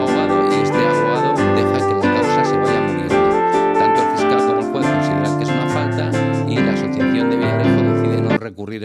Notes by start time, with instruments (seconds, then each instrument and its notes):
Already playing: nylon-string guitar G2, grand piano G3 F4 A4 B4 D5, flugelhorn G4
0.07 nylon-string guitar F3 B3 D4, shaker
0.29 flugelhorn G4, shaker
0.50 nylon-string guitar D3, shaker
0.72 nylon-string guitar F3 B3 D4, flugelhorn B4, shaker
0.93 shaker
1.15 flugelhorn A4, shaker
1.36 nylon-string guitar G2 F3 B3 D4, flugelhorn G4, shaker
1.57 shaker
1.79 flugelhorn G4, shaker
2.01 nylon-string guitar F3 B3 D4, flugelhorn B4, shaker
2.22 nylon-string guitar D3, flugelhorn A4, shaker
2.44 flugelhorn G4, shaker
2.65 nylon-string guitar F3 B3 D4, shaker
2.87 shaker
3.07 grand piano F3 G4 A4, nylon-string guitar F3 A3 D4 G4, shaker
3.11 flugelhorn G4, grand piano C5 D5
3.31 flugelhorn A4, shaker
3.52 nylon-string guitar A3 D4 G4, shaker
3.74 flugelhorn A4, shaker
3.95 nylon-string guitar C3, shaker
4.17 nylon-string guitar A3 D4 G4, flugelhorn G4, shaker
4.39 shaker
4.61 flugelhorn F4, shaker
4.79 grand piano D3 A4, nylon-string guitar D3 F3, shaker
4.83 nylon-string guitar C4, grand piano C5 E5
5.04 shaker
5.25 shaker
5.48 nylon-string guitar F3 C4, shaker
5.68 nylon-string guitar A2, shaker
5.91 shaker
6.11 grand piano D3 F4 A4 C5 F5, nylon-string guitar F3 C4 E4, shaker
6.33 shaker
6.56 grand piano D3 F3 C4, nylon-string guitar D3 G3 C4 F4
6.99 nylon-string guitar G3 C4 F4, grand piano C5
7.20 grand piano A#4
7.42 nylon-string guitar A2, grand piano G4
7.63 grand piano D3 F3 C4, nylon-string guitar G3 C4 F4
7.86 grand piano A4
8.30 nylon-string guitar D3 G#3 B3 F4, grand piano D5